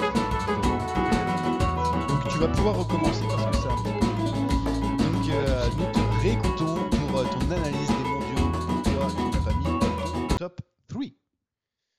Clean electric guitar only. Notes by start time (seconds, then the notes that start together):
0.00 B4
0.32 A4
0.47 B4
0.63 A4
0.96 G#4
1.12 A4
1.29 muted clean electric guitar stroke
1.60 C#5
1.76 B4
1.93 C#5
2.25 C#5
2.42 D5
2.98 E4
3.06 F#4
3.14 G#4
3.21 A4
3.30 C#5
3.38 E5
3.46 D5
3.54 C#5
3.62 B4
3.69 A4
3.77 muted clean electric guitar stroke
3.85 A4
3.93 G#4
4.02 F#4
4.10 F4
4.17 E4
4.26 D4
4.34 C#4
4.43 B3
4.50 C#4
5.79 A4
5.96 G#4
6.11 A4
6.44 F#4
7.73 A4
7.88 G#4
8.04 A4
8.36 F#4
9.65 C#5
9.81 B4
9.98 C#5
10.30 A4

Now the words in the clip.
Alors, je devrais en couper euh, de fou là. Donc tu vas pouvoir recommencer parce que ça a un petit peu bugué. Donc euh, nous te réécoutons pour euh, ton analyse des mondiaux. Pourquoi tu ne l'as pas mis dans ton top 3